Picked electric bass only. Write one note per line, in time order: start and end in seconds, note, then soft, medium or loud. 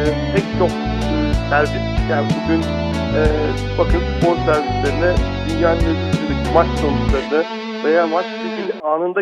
0.05 0.34 C#2 medium
0.53 0.68 A1 medium
0.85 1.30 A#1 medium
1.33 1.94 A1 medium
1.98 2.27 A2 medium
2.46 3.06 E2 medium
3.10 3.25 A1 medium
3.26 3.90 G1 medium
3.90 4.19 C#2 medium
4.37 4.52 B1 medium
4.69 5.13 G1 medium
5.17 5.78 F#1 medium
5.81 6.10 F#2 medium
6.29 6.89 C#2 medium
6.93 7.07 A1 medium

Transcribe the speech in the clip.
pek çok e, servis yani bugün e, bakın spor servislerine dünyanın öbür ucundaki maç sonuçlarını veya maçla ilgili anında